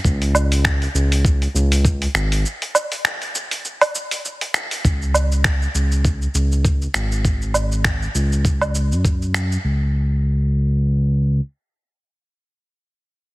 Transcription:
0.04 analog synth bass C#2, kick, shaker
0.22 open hi-hat, shaker
0.35 low woodblock, shaker
0.52 open hi-hat, shaker
0.65 finger snap, kick, shaker
0.82 open hi-hat, shaker
0.95 analog synth bass C#2, shaker
1.12 open hi-hat, shaker
1.25 kick, shaker
1.42 open hi-hat, shaker
1.55 analog synth bass C#2, shaker
1.72 open hi-hat, shaker
1.85 kick, shaker
2.02 open hi-hat, shaker
2.15 analog synth bass G#1, finger snap, shaker
2.32 open hi-hat, shaker
2.46 shaker
2.62 open hi-hat, shaker
2.75 low woodblock, shaker
2.92 open hi-hat, shaker
3.05 finger snap, shaker
3.22 open hi-hat, shaker
3.35 shaker
3.51 open hi-hat, shaker
3.65 shaker
3.81 open hi-hat, low woodblock, shaker
3.95 shaker
4.11 open hi-hat, shaker
4.25 shaker
4.41 open hi-hat, shaker
4.54 finger snap, shaker
4.71 open hi-hat, shaker
4.85 analog synth bass C#2, kick, shaker
5.02 shaker
5.14 low woodblock, shaker
5.32 shaker
5.44 finger snap, kick, shaker
5.62 shaker
5.75 analog synth bass C#2, shaker
5.92 shaker
6.05 kick, shaker
6.22 shaker
6.35 analog synth bass C#2, shaker
6.52 shaker
6.65 kick, shaker
6.82 shaker
6.94 analog synth bass G#1, finger snap, shaker
7.12 shaker
7.25 kick, shaker
7.42 shaker
7.54 low woodblock, shaker
7.72 shaker
7.84 finger snap, kick, shaker
8.02 shaker
8.15 analog synth bass C#2, shaker
8.32 shaker
8.45 kick, shaker
8.61 low woodblock, shaker
8.75 shaker
8.92 analog synth bass F#2, shaker
9.05 kick, shaker
9.22 shaker
9.34 finger snap, shaker
9.52 shaker
9.64 analog synth bass C#2

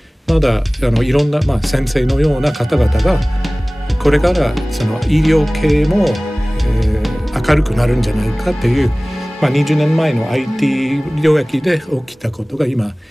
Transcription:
0.28 808-style bass F#1, synth texture F#5, kick, closed hi-hat
0.43 closed hi-hat
0.66 kick, closed hi-hat
0.74 closed hi-hat
0.96 snare
1.19 closed hi-hat
1.41 808-style bass F#2, kick, closed hi-hat
1.56 808-style bass E1
1.64 snare, closed hi-hat
1.87 closed hi-hat
2.09 string section F#3, kick, closed hi-hat
2.24 closed hi-hat
2.46 string section G#4, closed hi-hat
2.54 string section C#4, closed hi-hat
2.73 string section A4
2.77 808-style bass C#2
2.99 808-style bass F#1, closed hi-hat
3.22 kick, closed hi-hat
3.45 snare, closed hi-hat
3.59 kick
3.68 closed hi-hat
3.89 808-style bass G#1, string section G#3, felt piano B3, kick, closed hi-hat
4.05 closed hi-hat
4.09 felt piano D#4
4.22 felt piano F#4
4.27 string section D#4 B4, kick, closed hi-hat
4.35 closed hi-hat
4.57 snare
4.80 closed hi-hat
5.02 808-style bass G#2, kick, closed hi-hat
5.17 808-style bass F#1
5.24 felt piano G#3, snare, closed hi-hat
5.47 closed hi-hat
5.70 kick, closed hi-hat
5.84 closed hi-hat
6.07 closed hi-hat
6.15 closed hi-hat
6.37 808-style bass D#1
6.60 808-style bass G#1, closed hi-hat
6.82 808-style bass D#2, kick, closed hi-hat
6.97 808-style bass G#1
7.04 808-style bass D#1, felt piano B3, snare, closed hi-hat
7.20 kick
7.24 felt piano D#4, closed hi-hat
7.37 felt piano F#4
7.50 808-style bass F#1, string section F#3, felt piano A3, kick
7.58 string section C#4
7.66 string section G#4
7.70 string section A4
8.63 mid tom
8.77 floor tom
8.86 kick

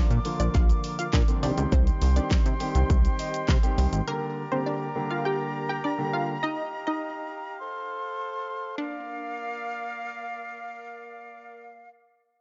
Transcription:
Already playing: grand piano D3 F3 A#3 F4, woodwind section A#4 D5 F5 D6
0.10 analog synth bass A#2, closed hi-hat, shaker
0.25 grand piano D3 F3 A#3 F4, open hi-hat, shaker
0.40 analog synth bass A#1, synth pluck D4 D5, closed hi-hat, shaker
0.55 analog synth bass A#1, synth pluck F4 F5, kick, clap, shaker
0.69 closed hi-hat, shaker
0.84 open hi-hat, shaker
0.99 synth pluck F4 F5, closed hi-hat, shaker
1.13 analog synth bass A#2, synth pluck D4 D5, kick, snare, clap, shaker
1.28 grand piano D3 F3 A#3 C4, closed hi-hat, shaker
1.43 analog synth bass C2, grand piano D#3 G3 C4 G4, synth pluck D4 D5, woodwind section G4 C5 G5 C6, open hi-hat, shaker
1.58 analog synth bass C#2, closed hi-hat, shaker
1.72 analog synth bass C2, synth pluck C4 C5, kick, shaker
1.87 closed hi-hat, shaker
2.02 analog synth bass C2, open hi-hat, shaker
2.16 grand piano D#3 G3 C4 G4, synth pluck D4 D5, closed hi-hat, shaker
2.31 analog synth bass C3, kick, snare, clap, shaker
2.46 analog synth bass C3, closed hi-hat, shaker
2.60 grand piano D#3 G3 C4 G4, open hi-hat, shaker
2.75 analog synth bass C2, closed hi-hat, shaker
2.90 analog synth bass C2, kick, shaker
3.05 closed hi-hat, shaker
3.19 grand piano D#5, open hi-hat, shaker
3.34 closed hi-hat, shaker
3.48 analog synth bass C3, grand piano C6, kick, snare, clap, shaker
3.63 grand piano D#3 G3 C4 G4, closed hi-hat, shaker
3.78 analog synth bass C2, open hi-hat, shaker
3.93 analog synth bass G#1, closed hi-hat, shaker
4.07 grand piano D3 G3 A#3 G4, synth pluck A#3 A#4, woodwind section G4 A#4 D5 A#5
4.51 grand piano D3 G3 A#3 G4, synth pluck C4 C5
4.66 synth pluck D4 D5
4.95 grand piano D3 G3 A#3 G4
5.11 synth pluck F4 F5
5.25 synth pluck G4 G5
5.69 synth pluck G4 G5
5.84 synth pluck D4 D5
5.98 grand piano D3 G3 A#3 G4
6.13 synth pluck F4 F5
6.43 synth pluck D#4 D#5, woodwind section D#5 F5
6.87 synth pluck D#4 D#5
7.60 woodwind section A4 C5 C6
8.78 woodwind section A#3 A#4 D5 F5, synth pluck D4

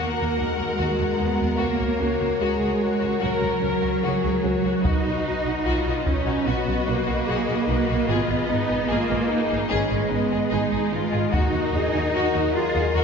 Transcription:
Already playing: cello section A#3, violin section F#4 A#4 F#5, french horn section F#4 A#4, viola section A#4
0.18 double bass section D#2, violin section F#4
0.38 double bass section D#2, cello section G#3, violin section D#4
0.56 double bass section D#2, violin section F#4
0.78 double bass section D#2, violin section F#4, viola section F#4
0.98 double bass section D#2, violin section F#4
1.17 double bass section D#2, viola section B3, violin section D#4
1.36 violin section F#4
1.40 double bass section D#2
1.57 double bass section C#2, cello section A#3, violin section F#4, viola section A#4
1.62 violin section C#5
1.77 double bass section C#2, violin section F#4
1.99 double bass section C#2, violin section C#4, viola section F#4
2.20 double bass section C#2, violin section F#4
2.40 double bass section C#2, cello section G#3, violin section F#4, viola section G#4
2.61 double bass section C#2, violin section F#4
2.82 viola section F#4
3.00 double bass section C#2, violin section F#4
3.20 double bass section C#2, cello section F#3, violin section F#4, viola section A#4
3.42 double bass section C#2, violin section F#4
3.61 double bass section C#2, violin section C#4, viola section A#4
3.81 double bass section C#2, violin section F#4
4.03 double bass section C#2, violin section F#4, viola section G#4
4.23 double bass section C#2, violin section F#4
4.43 double bass section C#2, violin section C#4, viola section F#4
4.64 double bass section C#2, violin section F#4
4.84 double bass section B1, french horn section F#3 D#5, cello section D#4, violin section F#4 B4 D#5, taiko
5.03 double bass section B1, violin section F#4
5.25 double bass section B1, violin section D#4
5.45 double bass section B1, violin section F#4
5.65 double bass section B1, viola section F4, violin section F#4
5.86 double bass section B1, violin section F#4
6.05 cello section C#4, viola section D#4, taiko
6.26 double bass section B1, violin section F#4
6.46 double bass section B1, cello section B3, viola section F#4, violin section F#4
6.67 double bass section B1, violin section F#4
6.87 double bass section B1, cello section A#3, violin section D#4
7.07 double bass section B1, violin section F#4
7.27 double bass section B1, violin section F#4, viola section G#4
7.47 double bass section B1, violin section F#4
7.68 double bass section B1, violin section D#4, viola section F#4
7.88 double bass section B1, violin section F#4
8.08 double bass section G#1, cello section B3, viola section F4, french horn section G#4, violin section G#4
8.28 double bass section G#1, violin section G#4
8.49 double bass section G#1, violin section D#4, viola section D#4
8.68 double bass section G#1, violin section G#4
8.87 double bass section G#1, cello section A#3, viola section F4, violin section G#4
9.07 double bass section G#1, violin section G#4
9.29 viola section D#4
9.48 double bass section G#1, violin section G#4
9.70 double bass section G#1, cello section G#3, viola section C#4, violin section G#4
9.90 double bass section G#1, violin section G#4
10.09 double bass section G#1, viola section B3, violin section D#4
10.31 double bass section G#1, violin section G#4
10.50 double bass section G#1, viola section D#4, violin section G#4
10.72 double bass section G#1, violin section G#4
10.92 double bass section G#1, violin section D#4, viola section F4
11.12 double bass section G#1, violin section G#4
11.31 double bass section D#2, french horn section F#3 A#4, cello section D#4, violin section F#4 A#4 D#5, viola section F#4, taiko
11.52 double bass section D#2, violin section F#4
11.73 double bass section D#2, violin section D#4, viola section G#4
11.94 double bass section D#2, violin section F#4
12.14 double bass section D#2, violin section F#4, viola section F#4
12.34 double bass section D#2, violin section F#4
12.54 cello section F4, viola section G#4
12.74 double bass section D#2, violin section F#4
12.94 double bass section D#2, violin section F#4, cello section F#4, viola section A#4

